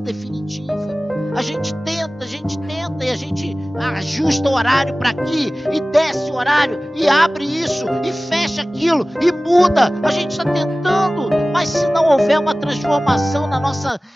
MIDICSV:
0, 0, Header, 1, 2, 480
1, 0, Start_track
1, 0, Key_signature, -3, "minor"
1, 0, Tempo, 862069
1, 1356, Time_signature, 3, 2, 24, 8
1, 1844, Tempo, 944882
1, 2804, Tempo, 904977
1, 3764, Tempo, 859599
1, 6164, Tempo, 887574
1, 7564, End_track
2, 0, Start_track
2, 0, Title_t, "Grand piano"
2, 0, Program_c, 0, 0
2, 0, Note_on_c, 0, 44, 51
2, 0, Note_on_c, 0, 60, 46
2, 0, Note_on_c, 0, 68, 69
2, 15, Control_c, 0, 64, 127
2, 165, Note_on_c, 0, 51, 43
2, 376, Note_off_c, 0, 60, 0
2, 384, Note_on_c, 0, 75, 76
2, 401, Note_on_c, 0, 56, 45
2, 418, Note_off_c, 0, 68, 0
2, 495, Note_on_c, 0, 74, 65
2, 513, Note_off_c, 0, 75, 0
2, 612, Note_on_c, 0, 72, 65
2, 629, Note_off_c, 0, 74, 0
2, 634, Note_off_c, 0, 51, 0
2, 642, Note_on_c, 0, 51, 46
2, 736, Note_on_c, 0, 70, 65
2, 747, Note_off_c, 0, 72, 0
2, 859, Note_on_c, 0, 72, 62
2, 870, Note_off_c, 0, 70, 0
2, 876, Note_off_c, 0, 44, 0
2, 876, Note_on_c, 0, 63, 44
2, 884, Note_on_c, 0, 44, 46
2, 1335, Note_off_c, 0, 56, 0
2, 1338, Note_off_c, 0, 51, 0
2, 1346, Note_off_c, 0, 44, 0
2, 1359, Note_on_c, 0, 43, 55
2, 1363, Control_c, 0, 64, 0
2, 1447, Control_c, 0, 64, 127
2, 1595, Note_on_c, 0, 51, 39
2, 1832, Note_off_c, 0, 43, 0
2, 1841, Note_on_c, 0, 43, 42
2, 2065, Note_on_c, 0, 70, 57
2, 2066, Note_off_c, 0, 51, 0
2, 2072, Note_on_c, 0, 77, 48
2, 2074, Note_on_c, 0, 51, 43
2, 2077, Note_on_c, 0, 62, 40
2, 2293, Note_off_c, 0, 72, 0
2, 2301, Note_off_c, 0, 63, 0
2, 2301, Note_off_c, 0, 77, 0
2, 2303, Note_off_c, 0, 62, 0
2, 2305, Note_off_c, 0, 43, 0
2, 2311, Note_off_c, 0, 51, 0
2, 2315, Note_on_c, 0, 71, 55
2, 2317, Note_on_c, 0, 79, 50
2, 2318, Note_on_c, 0, 43, 47
2, 2322, Note_off_c, 0, 70, 0
2, 2328, Control_c, 0, 64, 0
2, 2329, Note_on_c, 0, 62, 44
2, 2415, Control_c, 0, 64, 127
2, 2546, Note_off_c, 0, 79, 0
2, 2552, Note_off_c, 0, 62, 0
2, 2558, Note_on_c, 0, 74, 62
2, 2564, Note_on_c, 0, 77, 46
2, 2566, Note_on_c, 0, 50, 38
2, 2567, Note_on_c, 0, 65, 50
2, 2569, Note_off_c, 0, 71, 0
2, 2787, Note_off_c, 0, 77, 0
2, 2788, Note_off_c, 0, 43, 0
2, 2789, Note_off_c, 0, 65, 0
2, 2793, Note_on_c, 0, 72, 72
2, 2798, Note_off_c, 0, 50, 0
2, 2802, Note_on_c, 0, 48, 51
2, 2804, Note_on_c, 0, 63, 52
2, 2809, Note_off_c, 0, 74, 0
2, 2812, Control_c, 0, 64, 0
2, 2905, Control_c, 0, 64, 127
2, 3033, Note_off_c, 0, 63, 0
2, 3044, Note_on_c, 0, 75, 69
2, 3050, Note_on_c, 0, 55, 42
2, 3052, Note_off_c, 0, 72, 0
2, 3058, Note_on_c, 0, 67, 53
2, 3280, Note_off_c, 0, 67, 0
2, 3286, Note_off_c, 0, 48, 0
2, 3294, Note_on_c, 0, 48, 43
2, 3296, Note_on_c, 0, 74, 73
2, 3298, Note_off_c, 0, 75, 0
2, 3304, Note_on_c, 0, 67, 53
2, 3521, Note_off_c, 0, 67, 0
2, 3534, Note_on_c, 0, 72, 69
2, 3541, Note_off_c, 0, 74, 0
2, 3544, Note_on_c, 0, 63, 47
2, 3755, Note_off_c, 0, 63, 0
2, 3762, Note_off_c, 0, 55, 0
2, 3764, Note_on_c, 0, 74, 71
2, 3770, Note_on_c, 0, 55, 49
2, 3774, Note_off_c, 0, 72, 0
2, 3777, Note_on_c, 0, 67, 52
2, 4004, Note_off_c, 0, 48, 0
2, 4012, Note_on_c, 0, 48, 47
2, 4111, Note_off_c, 0, 67, 0
2, 4135, Note_on_c, 0, 75, 65
2, 4138, Note_off_c, 0, 74, 0
2, 4146, Note_on_c, 0, 67, 53
2, 4235, Note_off_c, 0, 55, 0
2, 4243, Note_off_c, 0, 48, 0
2, 4245, Note_on_c, 0, 77, 82
2, 4249, Note_off_c, 0, 67, 0
2, 4252, Note_on_c, 0, 48, 66
2, 4254, Note_off_c, 0, 75, 0
2, 4254, Control_c, 0, 64, 0
2, 4259, Note_on_c, 0, 68, 67
2, 4336, Control_c, 0, 64, 127
2, 4491, Note_on_c, 0, 56, 51
2, 4716, Note_off_c, 0, 48, 0
2, 4724, Note_on_c, 0, 48, 48
2, 4949, Note_off_c, 0, 68, 0
2, 4961, Note_on_c, 0, 72, 73
2, 4970, Note_on_c, 0, 63, 55
2, 4986, Note_off_c, 0, 77, 0
2, 5191, Note_off_c, 0, 63, 0
2, 5192, Note_off_c, 0, 56, 0
2, 5201, Note_on_c, 0, 56, 54
2, 5210, Note_off_c, 0, 72, 0
2, 5212, Note_on_c, 0, 74, 79
2, 5220, Note_on_c, 0, 65, 62
2, 5436, Note_off_c, 0, 48, 0
2, 5436, Note_off_c, 0, 65, 0
2, 5445, Note_on_c, 0, 48, 46
2, 5452, Note_on_c, 0, 75, 88
2, 5455, Note_off_c, 0, 74, 0
2, 5461, Note_on_c, 0, 67, 67
2, 5669, Note_off_c, 0, 56, 0
2, 5678, Note_off_c, 0, 48, 0
2, 5678, Note_off_c, 0, 67, 0
2, 5683, Note_on_c, 0, 50, 70
2, 5692, Note_on_c, 0, 74, 92
2, 5693, Control_c, 0, 64, 0
2, 5696, Note_on_c, 0, 65, 69
2, 5697, Note_off_c, 0, 75, 0
2, 5805, Control_c, 0, 64, 127
2, 5915, Note_off_c, 0, 65, 0
2, 5927, Note_on_c, 0, 56, 53
2, 5927, Note_on_c, 0, 77, 90
2, 5934, Note_on_c, 0, 68, 73
2, 5936, Note_off_c, 0, 74, 0
2, 6148, Note_off_c, 0, 77, 0
2, 6151, Note_off_c, 0, 50, 0
2, 6152, Note_off_c, 0, 68, 0
2, 6160, Note_on_c, 0, 50, 55
2, 6167, Note_on_c, 0, 75, 100
2, 6174, Note_on_c, 0, 68, 76
2, 6386, Note_off_c, 0, 68, 0
2, 6399, Note_on_c, 0, 65, 68
2, 6399, Note_on_c, 0, 74, 95
2, 6405, Note_off_c, 0, 75, 0
2, 6619, Note_off_c, 0, 65, 0
2, 6626, Note_off_c, 0, 56, 0
2, 6634, Note_on_c, 0, 56, 56
2, 6637, Note_on_c, 0, 75, 96
2, 6639, Note_on_c, 0, 68, 75
2, 6643, Note_off_c, 0, 74, 0
2, 6868, Note_off_c, 0, 50, 0
2, 6876, Note_on_c, 0, 50, 53
2, 6979, Note_off_c, 0, 68, 0
2, 6994, Note_on_c, 0, 77, 85
2, 6997, Note_on_c, 0, 68, 65
2, 7010, Note_off_c, 0, 75, 0
2, 7106, Note_off_c, 0, 56, 0
2, 7112, Note_off_c, 0, 68, 0
2, 7113, Note_off_c, 0, 50, 0
2, 7121, Note_on_c, 0, 43, 69
2, 7122, Note_off_c, 0, 77, 0
2, 7123, Note_on_c, 0, 79, 97
2, 7125, Note_on_c, 0, 71, 70
2, 7128, Control_c, 0, 64, 0
2, 7231, Control_c, 0, 64, 127
2, 7367, Note_on_c, 0, 50, 51
2, 7564, Note_off_c, 0, 43, 0
2, 7564, Note_off_c, 0, 50, 0
2, 7564, Note_off_c, 0, 71, 0
2, 7564, Note_off_c, 0, 79, 0
2, 7564, End_track
0, 0, End_of_file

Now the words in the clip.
definitiva. A gente tenta, a gente tenta e a gente ajusta o horário para aqui e desce o horário e abre isso e fecha aquilo e muda. A gente está tentando, mas se não houver uma transformação na nossa,